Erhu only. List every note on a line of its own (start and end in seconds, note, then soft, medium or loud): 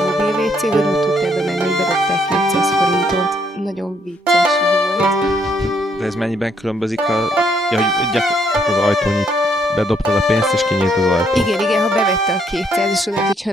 0.00 0.32 D5 medium
0.32 0.40 D5 medium
0.38 0.60 C5 medium
0.58 0.76 D5 medium
0.76 1.18 D5 medium
1.16 1.26 F5 medium
1.25 1.33 G5 medium
1.31 1.41 F5 medium
1.40 1.49 G5 medium
1.48 1.59 F5 medium
1.58 1.67 G5 medium
1.65 1.96 F5 medium
1.95 2.27 G5 medium
2.30 2.37 A#5 medium
2.36 3.50 G5 medium
4.28 4.47 F5 medium
4.45 5.05 D5 medium
5.04 6.18 G4 medium
7.00 7.42 D5 medium
7.40 7.77 F5 medium
7.77 8.12 G5 medium
8.17 8.57 F5 medium
8.56 8.94 D5 medium
8.93 9.33 C5 medium
9.31 9.87 D5 medium
10.08 10.48 D5 medium
10.47 10.84 C5 medium
10.84 11.28 A#4 medium
11.26 11.55 C5 medium
11.54 11.64 F5 medium
11.62 12.00 D5 medium
12.04 12.41 G5 medium
12.40 12.49 F5 medium
12.47 12.57 G5 medium
12.56 12.65 F5 medium
12.63 12.77 G5 medium
12.76 13.01 F5 medium
13.12 13.22 A#5 medium
13.21 13.33 G5 medium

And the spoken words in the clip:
mobil WC, hogy úgy tudtál bemenni, hogy bedobták 200 forintot. Nagyon vicces volt. De ez mennyiben különbözik a Ja, hogy gyakor- tehát az ajtó nyit, bedobtad a pénzt, és kinyílt az ajtó. Igen, igen, ha bevette a 200-esodat, hogyha